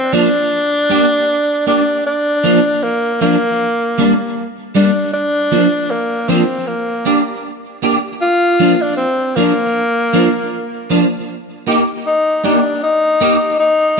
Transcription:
0.00 C4
0.12 F3 A#3 D4
0.90 A#3 D4 G4
1.67 A#3 D4 G4
2.07 D4
2.43 F3 A#3 D4
2.83 A#3
3.21 F3 A#3 D4
3.98 G3 A#3 D4
4.75 G3 A#3 D4
5.14 D4
5.51 F3 A#3 D4
5.91 A#3
6.28 F3 A#3 C4 D4
6.67 A#3
7.05 A#3 D4 G4
7.82 A#3 D4 G4
8.21 F4
8.59 F3 A#3 D4
8.82 D4
8.97 C4
9.36 F3 A#3 D4
10.13 F3 A#3 D4
10.90 F3 A#3 D4
11.67 A#3 D#4 G4
12.07 D#4
12.44 A#3 D4 D#4 G4
12.83 D#4
13.21 A#3 D#4 G4
13.60 D#4

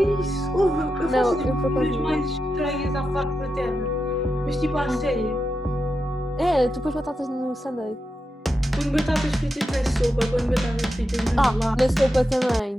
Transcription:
Already playing: C#4 F#4 C#5
0.04 F#1
1.44 F#1
2.70 B4
2.84 F#1
4.25 F#1
5.65 F#1
8.46 F#1, kick, closed hi-hat
8.63 closed hi-hat
8.73 snare
8.81 closed hi-hat
8.98 snare, closed hi-hat
9.08 G#1
9.16 snare, closed hi-hat
9.33 E1, snare, closed hi-hat
9.51 closed hi-hat
9.61 snare
9.68 kick, closed hi-hat
9.73 closed hi-hat
9.86 F#1, kick, closed hi-hat
9.96 snare
10.04 closed hi-hat
10.21 snare, closed hi-hat
10.39 kick, closed hi-hat
10.48 G#1
10.57 snare, closed hi-hat
10.79 closed hi-hat
10.84 kick, snare
10.91 B1, closed hi-hat
11.09 closed hi-hat
11.14 closed hi-hat
11.19 snare
11.26 F#1, kick, closed hi-hat
11.44 snare, closed hi-hat
11.62 closed hi-hat
11.79 snare, closed hi-hat
11.89 G#1
11.97 snare, closed hi-hat
12.14 E1, closed hi-hat
12.32 closed hi-hat
12.42 snare
12.49 kick, closed hi-hat
12.54 closed hi-hat

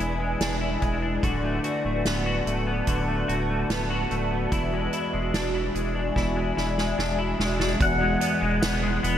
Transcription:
Already playing: E2 G#3 D4 E4 B4 D5 G#5
0.00 E1 E4, closed hi-hat
0.20 G#3
0.40 E1 D4, snare, closed hi-hat
0.61 E4
0.82 E1 G#3, kick, closed hi-hat
1.02 D4
1.22 D1 D3 F#4 B4 A5, kick, closed hi-hat
1.43 A3
1.64 F#4, closed hi-hat
1.85 D1 A3
2.05 D1 B3, snare, closed hi-hat
2.26 F#4
2.46 D1 A3, closed hi-hat
2.67 B3
2.87 D1 D3 F#4, kick, closed hi-hat
3.08 A3
3.28 D1 F#4, closed hi-hat
3.49 A3
3.69 D1 B3, snare, closed hi-hat
3.90 F#4
4.11 D1 A3, closed hi-hat
4.31 B3
4.52 E1 E2 E4 E5 G#5, kick, closed hi-hat
4.73 G#3
4.93 E4, closed hi-hat
5.13 E1 G#3
5.33 E1 D4, snare, closed hi-hat
5.54 E4
5.75 E1 G#3, closed hi-hat
5.95 D4
6.16 E1 E2 E4, kick, snare
6.36 G#3
6.57 E1 E4, snare
6.78 G#3, snare
6.98 E1 D4, snare
7.19 E4
7.39 E1 G#3, snare
7.59 D4, snare
7.80 E1 E2 E3 E4 G#4 B4 F#5, kick, closed hi-hat
8.01 G#3
8.21 B3, closed hi-hat
8.41 E1 G#3
8.62 E1 B3, snare, closed hi-hat, tambourine
8.82 G#3
9.03 E1 B3, closed hi-hat

